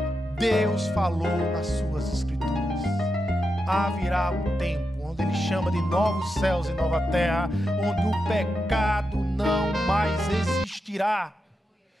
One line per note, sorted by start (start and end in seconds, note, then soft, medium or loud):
0.00 0.46 C2 medium
0.38 0.51 F4 medium
0.38 0.51 F5 medium
0.51 0.92 G2 medium
0.51 0.93 D#3 medium
0.51 0.93 A#3 medium
0.51 0.93 D#4 medium
0.51 0.93 A#4 medium
0.51 0.92 C5 medium
0.51 0.93 D5 medium
0.51 0.92 D#5 loud
0.95 1.63 F2 loud
1.23 1.96 G#3 medium
1.23 1.38 D#4 medium
1.23 1.39 F4 medium
1.23 2.37 G4 medium
1.23 1.39 G#4 medium
1.23 1.38 C5 medium
1.23 1.39 F5 loud
1.39 1.80 D#4 medium
1.39 1.80 G#4 medium
1.39 1.80 C5 medium
1.39 1.80 D#5 medium
1.68 2.09 C2 medium
1.97 2.10 G3 medium
1.97 2.11 G#3 soft
1.97 2.11 D#4 medium
2.12 2.80 C2 medium
2.40 2.83 D#3 medium
2.40 2.83 A#3 medium
2.40 2.83 D4 medium
2.40 2.56 A#5 loud
2.56 2.70 G#5 loud
2.70 2.85 G5 medium
2.84 3.26 G2 medium
2.84 2.99 F5 medium
2.99 3.14 D#5 medium
3.14 3.29 E5 medium
3.28 3.97 F2 medium
3.28 3.43 F5 medium
3.43 3.57 G5 medium
3.58 3.72 G#5 medium
3.72 3.92 G3 medium
3.72 3.92 G#3 medium
3.72 3.93 D#4 medium
3.72 3.87 A#5 loud
3.88 4.02 G#5 medium
4.02 4.43 C2 medium
4.02 4.16 F5 medium
4.16 4.31 D#5 medium
4.31 4.44 G3 medium
4.31 4.45 G#3 soft
4.31 4.45 D#4 medium
4.31 4.45 G4 medium
4.46 5.14 C2 medium
4.46 4.60 C5 medium
4.60 4.88 D5 medium
5.18 5.60 G2 medium
5.18 5.88 D#3 medium
5.18 5.89 A#3 soft
5.18 5.89 D4 medium
5.18 5.33 G#5 loud
5.34 5.48 G5 medium
5.47 5.62 G#5 medium
5.62 6.31 F2 medium
5.62 5.77 A#5 medium
5.76 5.91 C6 medium
5.91 6.11 G3 medium
5.91 6.11 G#3 medium
5.91 6.12 D#4 medium
5.91 6.06 D6 loud
6.05 6.21 C6 loud
6.21 6.36 A#5 medium
6.35 6.77 C2 medium
6.35 6.49 G3 soft
6.35 6.49 G#3 soft
6.35 6.50 D#4 medium
6.35 6.51 A5 loud
6.49 6.64 G#5 medium
6.65 6.79 C5 medium
6.78 7.48 C2 loud
6.78 6.93 D#5 medium
6.93 7.21 F5 medium
7.08 7.50 D#3 medium
7.08 7.51 A#3 medium
7.08 7.51 D4 medium
7.53 7.94 G2 loud
7.67 7.82 D#5 medium
7.83 7.97 F5 loud
7.98 8.66 F2 medium
7.98 8.12 G5 medium
8.13 8.27 A#5 loud
8.25 8.68 G3 medium
8.25 8.68 G#3 medium
8.25 8.69 D#4 medium
8.25 8.41 G#5 loud
8.41 8.56 C5 medium
8.55 8.70 D#5 medium
8.70 9.11 C2 medium
8.70 8.84 G3 medium
8.70 8.84 G#3 soft
8.70 8.85 D#4 medium
8.70 8.80 G5 loud
8.81 8.83 G5 medium
8.86 9.33 G#5 medium
9.14 9.82 C2 loud
9.43 9.69 D#3 medium
9.43 9.69 D#4 medium
9.43 9.71 A#4 loud
9.43 9.69 D#5 medium
9.73 9.98 A#3 medium
9.73 9.98 A#4 medium
9.73 10.04 C5 loud
9.73 9.98 A#5 medium
9.88 10.29 D#2 loud
10.02 10.15 D#4 medium
10.02 10.17 A#4 loud
10.02 10.15 D#5 medium
10.02 10.16 D#6 medium
10.18 10.42 G3 medium
10.18 10.42 G4 medium
10.18 10.31 G#4 medium
10.18 10.42 G5 medium
10.32 10.64 F2 medium
10.32 10.46 G4 medium
10.46 10.64 C4 medium
10.46 10.64 C5 loud
10.46 10.64 C5 medium
10.46 10.64 C6 medium